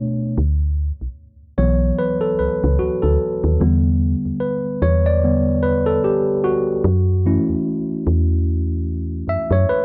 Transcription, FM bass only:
0.38 0.92 D2 medium
1.01 1.08 B1 soft
1.58 1.93 B1 medium
2.39 2.49 C#2 soft
2.64 2.78 C#2 loud
2.80 2.90 D2 soft
3.03 3.18 D2 medium
3.44 3.58 D#2 loud
3.61 4.16 E2 loud
4.25 4.32 E2 soft
4.82 5.99 E2 medium
6.84 7.39 F#2 loud
7.49 7.56 E2 soft
8.07 9.24 E2 medium
9.28 9.37 F#2 soft
9.51 9.65 F#2 medium

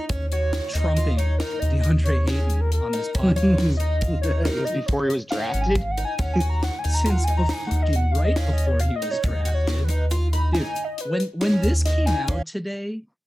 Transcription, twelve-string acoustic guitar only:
0.09 0.25 C#4 medium
0.32 0.64 F#4 medium
0.76 0.91 D#4 medium
0.97 1.13 F4 medium
1.19 1.34 D#4 medium
1.40 1.72 D#4 medium
2.27 2.59 C#4 medium
2.93 3.09 D#4 medium
3.15 3.31 C#4 medium
3.36 3.68 F4 medium
3.80 3.96 D#4 medium
4.01 4.17 F4 medium
4.23 4.39 D#4 medium
4.45 4.77 D#4 medium
5.32 5.64 C#4 medium
5.98 6.13 D#4 medium
6.19 6.35 C#4 medium
6.40 6.72 F#4 medium
6.84 7.00 D#4 medium
7.06 7.22 F4 medium
7.28 7.44 D#4 medium
7.50 7.81 D#4 medium
8.36 8.68 C#4 medium
9.02 9.18 D#4 medium
9.24 9.39 D#4 medium
9.45 9.77 F#4 medium
9.88 10.04 D#4 medium
10.11 10.27 F4 medium
10.33 10.49 D#4 medium
10.55 10.86 D#4 medium
11.41 11.73 C#4 medium
12.07 12.23 D#4 medium
12.29 12.43 C#4 loud

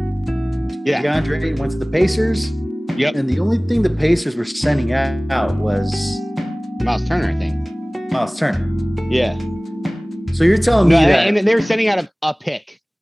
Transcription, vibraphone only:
0.00 1.08 G3 medium
0.00 1.09 B3 medium
0.00 1.10 C#4 medium
0.00 1.12 E4 medium
0.00 1.13 F#5 medium
1.13 1.96 A3 medium
1.13 2.01 C4 medium
1.13 2.01 C#4 medium
1.13 2.02 F4 medium
1.18 2.03 G4 medium
1.97 4.56 A3 medium
1.97 4.57 B3 medium
2.02 4.58 D4 medium
2.02 4.60 E4 medium
2.07 4.61 F#4 medium
4.60 5.47 A3 medium
4.60 5.49 C4 medium
4.60 5.49 D4 medium
4.60 5.50 E4 medium
4.65 5.50 F#4 medium
5.45 8.47 G3 medium
5.45 8.49 A3 medium
5.50 8.50 B3 medium
5.50 8.51 D4 medium
5.55 8.52 F#5 medium
8.50 11.95 G3 medium
8.50 11.96 A3 medium
8.55 11.98 C4 medium
8.55 11.99 E4 medium
8.60 12.00 F4 medium

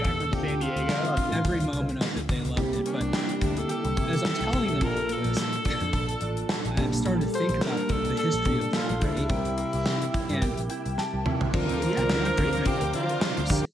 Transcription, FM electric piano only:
0.32 1.13 D3 medium
0.32 2.52 C4 medium
0.32 2.53 D4 medium
0.32 2.53 F4 medium
0.32 2.54 A4 medium
2.56 3.37 C3 medium
2.56 4.77 A#3 medium
2.56 4.77 C4 medium
2.56 4.78 E4 medium
2.56 4.78 G4 medium
4.81 5.61 A#2 medium
4.81 6.73 A#3 medium
4.81 6.74 D4 medium
4.81 6.74 F4 medium
4.81 4.89 G4 medium
4.90 6.78 A4 medium
6.77 7.58 A#2 medium
6.77 8.42 A#3 medium
6.77 8.42 D4 medium
6.77 8.43 G4 medium
6.77 8.43 A4 medium
8.45 9.29 A#3 soft
8.45 9.30 D4 soft
8.45 9.29 G4 soft
8.45 9.30 A4 medium
9.29 10.10 C3 medium
9.29 11.49 C4 medium
9.29 11.50 E4 medium
9.29 11.50 G4 medium
9.29 11.51 A#4 medium
10.70 10.96 G5 medium
10.98 11.50 A5 medium
11.53 12.34 D3 medium
11.53 13.46 C4 medium
11.53 13.46 D4 medium
11.53 13.47 F4 medium
11.53 13.47 A#4 medium
13.50 13.65 D3 medium
13.50 13.65 D4 medium
13.50 13.65 F4 medium
13.50 13.65 G4 medium
13.50 13.65 A#4 medium

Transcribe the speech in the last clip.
back from San Diego. Fucking every moment of it they loved it but as i'm telling them all of this i'm starting to think about the history of deandre ayton and i go yeah deandre ayton i go i go i go